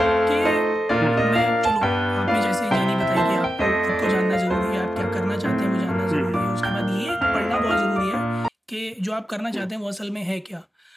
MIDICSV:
0, 0, Header, 1, 2, 480
1, 0, Start_track
1, 0, Tempo, 454890
1, 920, Time_signature, 4, 2, 24, 8
1, 8949, End_track
2, 0, Start_track
2, 0, Title_t, "Grand piano"
2, 0, Program_c, 0, 0
2, 0, Note_on_c, 0, 41, 83
2, 0, Note_on_c, 0, 57, 63
2, 0, Note_on_c, 0, 69, 75
2, 0, Note_on_c, 0, 72, 84
2, 0, Note_on_c, 0, 77, 95
2, 180, Control_c, 0, 64, 127
2, 240, Note_off_c, 0, 57, 0
2, 373, Note_off_c, 0, 41, 0
2, 420, Note_off_c, 0, 69, 0
2, 422, Note_off_c, 0, 72, 0
2, 445, Note_off_c, 0, 77, 0
2, 455, Control_c, 0, 64, 0
2, 456, Note_on_c, 0, 53, 53
2, 471, Note_on_c, 0, 57, 61
2, 477, Note_on_c, 0, 75, 89
2, 478, Note_on_c, 0, 72, 76
2, 483, Note_on_c, 0, 63, 63
2, 483, Note_on_c, 0, 69, 76
2, 716, Note_off_c, 0, 53, 0
2, 727, Note_off_c, 0, 57, 0
2, 735, Note_off_c, 0, 63, 0
2, 906, Note_off_c, 0, 72, 0
2, 909, Note_off_c, 0, 69, 0
2, 938, Note_off_c, 0, 75, 0
2, 942, Note_on_c, 0, 74, 96
2, 949, Note_on_c, 0, 46, 87
2, 954, Note_on_c, 0, 65, 80
2, 955, Note_on_c, 0, 62, 45
2, 961, Note_on_c, 0, 70, 64
2, 1120, Control_c, 0, 64, 127
2, 1209, Note_off_c, 0, 62, 0
2, 1225, Note_off_c, 0, 65, 0
2, 1229, Note_off_c, 0, 70, 0
2, 1237, Note_on_c, 0, 75, 93
2, 1240, Note_off_c, 0, 74, 0
2, 1345, Note_off_c, 0, 46, 0
2, 1404, Note_off_c, 0, 75, 0
2, 1411, Control_c, 0, 64, 0
2, 1423, Note_on_c, 0, 58, 51
2, 1427, Note_on_c, 0, 77, 103
2, 1428, Note_on_c, 0, 53, 55
2, 1435, Note_on_c, 0, 62, 56
2, 1435, Note_on_c, 0, 70, 73
2, 1443, Note_on_c, 0, 74, 78
2, 1681, Note_off_c, 0, 58, 0
2, 1684, Note_off_c, 0, 53, 0
2, 1689, Note_off_c, 0, 62, 0
2, 1706, Note_off_c, 0, 70, 0
2, 1710, Note_off_c, 0, 74, 0
2, 1722, Note_off_c, 0, 77, 0
2, 1739, Note_on_c, 0, 81, 104
2, 1895, Note_off_c, 0, 81, 0
2, 1914, Note_on_c, 0, 43, 83
2, 1926, Note_on_c, 0, 59, 56
2, 1929, Note_on_c, 0, 79, 89
2, 1930, Note_on_c, 0, 74, 63
2, 1933, Note_on_c, 0, 71, 69
2, 2113, Control_c, 0, 64, 127
2, 2177, Note_off_c, 0, 59, 0
2, 2307, Note_off_c, 0, 43, 0
2, 2353, Note_off_c, 0, 74, 0
2, 2355, Note_off_c, 0, 71, 0
2, 2368, Control_c, 0, 64, 0
2, 2384, Note_off_c, 0, 79, 0
2, 2395, Note_on_c, 0, 53, 51
2, 2396, Note_on_c, 0, 62, 55
2, 2402, Note_on_c, 0, 59, 48
2, 2402, Note_on_c, 0, 77, 87
2, 2411, Note_on_c, 0, 74, 82
2, 2421, Note_on_c, 0, 71, 69
2, 2649, Note_off_c, 0, 53, 0
2, 2650, Note_off_c, 0, 62, 0
2, 2654, Note_off_c, 0, 59, 0
2, 2834, Note_off_c, 0, 74, 0
2, 2839, Note_off_c, 0, 71, 0
2, 2856, Note_on_c, 0, 48, 75
2, 2861, Note_off_c, 0, 77, 0
2, 2861, Note_on_c, 0, 79, 90
2, 2865, Note_on_c, 0, 64, 51
2, 2868, Note_on_c, 0, 72, 83
2, 2868, Note_on_c, 0, 76, 75
2, 3050, Control_c, 0, 64, 127
2, 3122, Note_off_c, 0, 64, 0
2, 3142, Note_off_c, 0, 72, 0
2, 3142, Note_off_c, 0, 76, 0
2, 3159, Note_off_c, 0, 79, 0
2, 3167, Note_on_c, 0, 76, 88
2, 3257, Note_off_c, 0, 48, 0
2, 3321, Note_on_c, 0, 52, 51
2, 3327, Note_off_c, 0, 76, 0
2, 3329, Control_c, 0, 64, 0
2, 3337, Note_on_c, 0, 58, 47
2, 3337, Note_on_c, 0, 81, 88
2, 3340, Note_on_c, 0, 60, 50
2, 3343, Note_on_c, 0, 76, 73
2, 3350, Note_on_c, 0, 72, 80
2, 3585, Note_off_c, 0, 52, 0
2, 3597, Note_off_c, 0, 58, 0
2, 3599, Note_off_c, 0, 60, 0
2, 3619, Note_off_c, 0, 76, 0
2, 3623, Note_off_c, 0, 72, 0
2, 3630, Note_on_c, 0, 79, 82
2, 3637, Note_off_c, 0, 81, 0
2, 3788, Note_on_c, 0, 41, 74
2, 3800, Note_off_c, 0, 79, 0
2, 3801, Note_on_c, 0, 75, 92
2, 3813, Note_on_c, 0, 72, 64
2, 3815, Note_on_c, 0, 69, 71
2, 3816, Note_on_c, 0, 57, 50
2, 4024, Control_c, 0, 64, 127
2, 4076, Note_off_c, 0, 57, 0
2, 4094, Note_off_c, 0, 72, 0
2, 4095, Note_off_c, 0, 69, 0
2, 4108, Note_on_c, 0, 74, 80
2, 4109, Note_off_c, 0, 75, 0
2, 4201, Note_off_c, 0, 41, 0
2, 4246, Note_on_c, 0, 53, 44
2, 4249, Note_on_c, 0, 75, 79
2, 4252, Note_on_c, 0, 57, 43
2, 4265, Note_on_c, 0, 69, 68
2, 4265, Note_on_c, 0, 72, 61
2, 4266, Note_on_c, 0, 62, 49
2, 4279, Note_off_c, 0, 74, 0
2, 4290, Control_c, 0, 64, 0
2, 4520, Note_off_c, 0, 53, 0
2, 4524, Note_off_c, 0, 57, 0
2, 4534, Note_off_c, 0, 62, 0
2, 4559, Note_off_c, 0, 69, 0
2, 4559, Note_off_c, 0, 72, 0
2, 4565, Note_on_c, 0, 77, 71
2, 4573, Note_off_c, 0, 75, 0
2, 4695, Note_off_c, 0, 77, 0
2, 4715, Note_on_c, 0, 71, 50
2, 4751, Note_on_c, 0, 41, 56
2, 4752, Note_on_c, 0, 72, 66
2, 4763, Note_off_c, 0, 71, 0
2, 4765, Note_on_c, 0, 65, 55
2, 4766, Note_on_c, 0, 69, 47
2, 4769, Note_on_c, 0, 57, 55
2, 4946, Control_c, 0, 64, 127
2, 5139, Note_off_c, 0, 41, 0
2, 5149, Note_off_c, 0, 57, 0
2, 5233, Note_on_c, 0, 43, 56
2, 5251, Note_on_c, 0, 58, 57
2, 5254, Control_c, 0, 64, 0
2, 5620, Note_off_c, 0, 43, 0
2, 5631, Note_off_c, 0, 58, 0
2, 5737, Note_on_c, 0, 45, 64
2, 5751, Note_on_c, 0, 60, 63
2, 6114, Note_off_c, 0, 45, 0
2, 6123, Note_off_c, 0, 60, 0
2, 6160, Note_off_c, 0, 65, 0
2, 6161, Note_off_c, 0, 69, 0
2, 6196, Note_off_c, 0, 72, 0
2, 6207, Note_on_c, 0, 43, 62
2, 6233, Note_on_c, 0, 58, 64
2, 6588, Note_off_c, 0, 43, 0
2, 6604, Note_off_c, 0, 58, 0
2, 6686, Note_on_c, 0, 46, 60
2, 6687, Note_on_c, 0, 86, 75
2, 6708, Note_on_c, 0, 62, 45
2, 6709, Note_on_c, 0, 74, 53
2, 6902, Control_c, 0, 64, 127
2, 6964, Note_off_c, 0, 62, 0
2, 6983, Note_off_c, 0, 74, 0
2, 6992, Note_off_c, 0, 86, 0
2, 6999, Note_on_c, 0, 91, 76
2, 7019, Note_on_c, 0, 79, 60
2, 7092, Note_off_c, 0, 46, 0
2, 7164, Note_on_c, 0, 53, 36
2, 7168, Control_c, 0, 64, 0
2, 7170, Note_on_c, 0, 58, 35
2, 7180, Note_on_c, 0, 62, 42
2, 7427, Note_off_c, 0, 53, 0
2, 7431, Note_off_c, 0, 58, 0
2, 7438, Note_off_c, 0, 62, 0
2, 7452, Note_off_c, 0, 79, 0
2, 7474, Note_off_c, 0, 91, 0
2, 7477, Note_on_c, 0, 89, 61
2, 7485, Note_on_c, 0, 77, 46
2, 7600, Note_off_c, 0, 89, 0
2, 7609, Note_on_c, 0, 41, 67
2, 7616, Note_on_c, 0, 89, 85
2, 7625, Note_off_c, 0, 77, 0
2, 7641, Note_on_c, 0, 77, 69
2, 7648, Note_on_c, 0, 57, 45
2, 7835, Control_c, 0, 64, 127
2, 7910, Note_off_c, 0, 57, 0
2, 7928, Note_off_c, 0, 77, 0
2, 7937, Note_off_c, 0, 89, 0
2, 7952, Note_on_c, 0, 87, 75
2, 7959, Note_on_c, 0, 75, 59
2, 8031, Note_off_c, 0, 41, 0
2, 8114, Note_off_c, 0, 75, 0
2, 8115, Note_on_c, 0, 53, 41
2, 8119, Note_on_c, 0, 57, 42
2, 8122, Note_off_c, 0, 87, 0
2, 8126, Note_on_c, 0, 63, 47
2, 8132, Note_on_c, 0, 89, 87
2, 8137, Control_c, 0, 64, 0
2, 8137, Note_on_c, 0, 77, 59
2, 8381, Note_off_c, 0, 53, 0
2, 8384, Note_off_c, 0, 57, 0
2, 8389, Note_off_c, 0, 63, 0
2, 8399, Note_on_c, 0, 86, 72
2, 8417, Note_off_c, 0, 77, 0
2, 8419, Note_on_c, 0, 74, 52
2, 8435, Note_off_c, 0, 89, 0
2, 8582, Note_on_c, 0, 46, 67
2, 8607, Note_on_c, 0, 62, 38
2, 8782, Control_c, 0, 64, 127
2, 8870, Note_off_c, 0, 62, 0
2, 8871, Note_off_c, 0, 74, 0
2, 8895, Note_off_c, 0, 86, 0
2, 8912, Note_on_c, 0, 82, 84
2, 8949, Note_off_c, 0, 46, 0
2, 8949, Note_off_c, 0, 82, 0
2, 8949, End_track
0, 0, End_of_file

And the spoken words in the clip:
कि मैं चलो आपने जैसे ही जर्नी बताई कि आपको खुद को जानना ज़रूरी है आप क्या करना चाहते हैं वो जानना ज़रूरी है। उसके बाद ये पढ़ना बहुत ज़रूरी है कि जो आप करना चाहते हैं वो असल में है क्या।